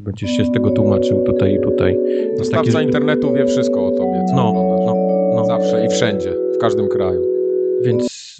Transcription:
0.23 B3 D5
0.38 C#4
0.52 F#4
0.66 C#4 C#5
0.81 F#4 B4
0.95 C#4
1.09 F#4
1.22 C#4
1.36 D4 G#4
1.50 C#4
1.64 F#4
1.77 C#4
1.92 F#4 G#4
2.05 C#4
2.19 A3 A4
2.32 B3
2.46 G4
2.58 B3
2.71 G4 B4
2.84 B3
2.98 G4
3.11 B3
3.24 C#4 C#5
3.37 B3
3.49 G4
3.62 B3
3.76 G4
3.89 B3
4.02 F#3 F#5
4.16 E4
4.28 A4 E5
4.42 C#4
4.54 A4 C#5
4.68 E4
4.82 A4
4.95 C#4 D5
5.09 D4 C#5
5.23 C#4
5.36 A4
5.51 C#4 A4
5.64 A4 B4
5.78 E4
5.93 E4 B4
6.08 F#4
6.22 G#4
6.37 F#4
6.50 G#4
6.65 F#4
6.79 G#4
6.92 F#4
7.07 G#4
7.20 F#4
7.34 G#4
7.50 F#4
7.64 G#4
7.78 F#4
7.91 B3 D5

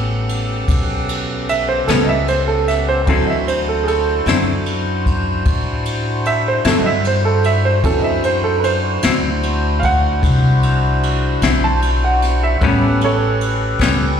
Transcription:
Already playing: A1 C#3 G3 B3 C#4 G4 A4
0.29 ride
0.68 B1, kick, ride
1.09 ride
1.49 E5, ride
1.69 C5
1.88 C#2 A2 G3 B3 C#4 A4, snare, ride
2.04 D#5
2.09 E5
2.28 C5, ride
2.48 A4
2.68 E5, snare, ride
2.89 C5
3.05 D2 D3 E3 F#3 C4 D4 E4 F#4 C5, kick, ride
3.09 F#3 C4 E4 A4
3.25 D#5
3.30 E5
3.48 C5, ride
3.69 A4
3.84 G#4
3.88 A4, ride
4.26 F#2 D3 F#3 C4 E4, snare, ride
4.66 ride
5.06 kick, ride
5.45 A2, kick, ride
5.86 ride
6.25 E5, ride
6.48 C5
6.65 G2 D3 F#3 C4 E4 A4, snare, ride
6.82 D#5
6.86 E5
7.05 C5, ride
7.25 A4
7.44 E5, ride
7.65 C5
7.83 F#2 E3 F#3 C4 D4 E4 F#4 A4 C5, kick, ride
8.00 D#5
8.04 E5
8.24 C5, ride
8.44 A4
8.60 B4, ride
8.64 C5
9.02 D2 D3 F#3 C4 E4, snare, ride
9.43 ride
9.80 F5, kick, ride
9.84 F#5
10.23 C2, kick, ride
10.63 ride
11.03 ride
11.42 B1 D3 F#3 C4 E4, snare, ride
11.64 A5
11.82 ride
12.04 F#5
12.22 snare, ride
12.43 E5
12.60 A1 A2 G3 B3 C#4 G4 A4 B4, kick, ride
12.64 C#4
13.01 A4 C#5, ride
13.41 ride
13.79 C#2 A2 G3 B3 C#4, snare, ride

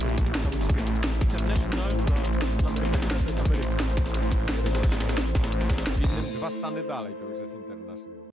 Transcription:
Already playing: A3 E4 G4
0.00 A#1, closed hi-hat, ride
0.09 closed hi-hat
0.18 kick, closed hi-hat, ride, cabasa
0.26 ride
0.35 A1, snare, closed hi-hat, ride
0.44 kick, snare, closed hi-hat
0.52 snare, closed hi-hat, ride, cabasa
0.61 snare
0.69 A1 C5, kick, closed hi-hat, ride
0.78 snare, cabasa
0.87 closed hi-hat, ride, cabasa
0.95 cabasa
1.04 snare, closed hi-hat, ride
1.13 snare, closed hi-hat, cabasa
1.21 kick, snare, closed hi-hat, ride, cabasa
1.30 snare, closed hi-hat
1.38 closed hi-hat, ride
1.47 closed hi-hat
1.56 kick, closed hi-hat, ride, cabasa
1.73 snare, closed hi-hat, ride
1.81 closed hi-hat
1.90 closed hi-hat, ride, cabasa
1.99 snare
2.07 A1, kick, closed hi-hat, ride
2.16 snare, cabasa
2.25 closed hi-hat, ride, cabasa
2.33 cabasa
2.42 snare, closed hi-hat, open hi-hat
2.50 closed hi-hat, cabasa
2.59 kick, closed hi-hat, ride, cabasa
2.68 snare, closed hi-hat
2.76 closed hi-hat, ride
2.85 snare, closed hi-hat
2.94 kick, snare, closed hi-hat, ride, cabasa
3.02 snare, ride
3.11 snare, closed hi-hat, ride
3.19 kick, snare, closed hi-hat
3.28 snare, closed hi-hat, ride, cabasa
3.37 snare
3.45 A1, kick, closed hi-hat, ride
3.54 snare, cabasa
3.63 closed hi-hat, ride, cabasa
3.71 cabasa
3.80 snare, closed hi-hat, ride
3.88 snare, closed hi-hat, cabasa
3.97 kick, snare, closed hi-hat, ride, cabasa
4.06 snare, closed hi-hat
4.14 closed hi-hat, ride
4.23 closed hi-hat
4.32 kick, closed hi-hat, ride, cabasa
4.49 snare, closed hi-hat, ride
4.57 closed hi-hat
4.66 snare, closed hi-hat, ride, cabasa
4.75 snare, ride
4.83 A1, kick, snare, closed hi-hat, ride
4.92 snare, ride, cabasa
5.00 snare, closed hi-hat, ride, cabasa
5.09 snare, ride, cabasa
5.18 snare, closed hi-hat, open hi-hat
5.26 closed hi-hat, cabasa
5.35 A1, kick, snare, closed hi-hat, ride, cabasa
5.44 snare, closed hi-hat, ride
5.52 closed hi-hat
5.61 snare, closed hi-hat
5.69 kick, snare, closed hi-hat, ride, cabasa
5.78 snare, ride
5.87 G1, snare, closed hi-hat, ride
5.95 kick, closed hi-hat
6.04 A1, kick, crash

